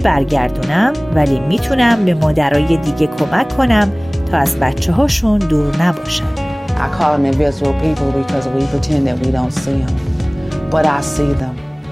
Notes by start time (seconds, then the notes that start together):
0.00 F#1 A#2 E3 F#3 C#4
0.30 A#2 E3 F#3 C#4 D#4, closed hi-hat
0.61 A#2 E3 F#3 C#4, snare, closed hi-hat
0.95 A#1, closed hi-hat
1.12 kick
1.25 G#1 B2 F#3 G#3 C#4 D#4, closed hi-hat
1.44 G#1
1.58 G#1 B3, kick, closed hi-hat
1.75 B2 F#3 G#3 D#4
1.91 snare, closed hi-hat
2.22 G#1, kick, closed hi-hat
2.54 B1 B2 D#3 F#3 C#4 D#4, kick, closed hi-hat
2.86 B1 B3, closed hi-hat
3.18 snare, closed hi-hat
3.50 B1, closed hi-hat
3.67 B2 D#3 F#3 D#4, kick
3.81 E2 B2 E3 G#3 C#4, closed hi-hat
4.13 B2 E3 G#3 C#4, kick, closed hi-hat
4.46 C#2, snare, closed hi-hat
4.63 kick
4.77 F2, kick, closed hi-hat
4.96 kick
5.09 F#1, kick, closed hi-hat
5.41 D#4, closed hi-hat
5.73 snare, closed hi-hat
6.05 A#1, closed hi-hat
6.23 kick
6.37 G#1 C#4, closed hi-hat
6.55 G#1
6.68 G#1 B3, kick, closed hi-hat
7.01 snare, closed hi-hat
7.33 G#1, kick, closed hi-hat
7.64 B1 C#4, kick, closed hi-hat
7.96 B1 B3, closed hi-hat
8.28 snare, closed hi-hat
8.61 B1, open hi-hat
8.78 kick
8.92 E2, closed hi-hat
9.24 kick, closed hi-hat
9.56 C#2, snare, closed hi-hat
9.73 kick
9.88 F2, kick, closed hi-hat
10.07 kick
10.20 F#1 A#2 E3 F#3 C#4, kick, closed hi-hat
10.51 A#2 E3 F#3 C#4 D#4, closed hi-hat
10.83 A#2 E3 F#3 C#4, snare, closed hi-hat
11.16 A#1, closed hi-hat
11.34 kick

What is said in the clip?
برگردونم ولی می‌تونم به مادرای دیگه کمک کنم تا از بچه هاشون دور نباشن I call them invisible people because we pretend that we don't see them. But I see them.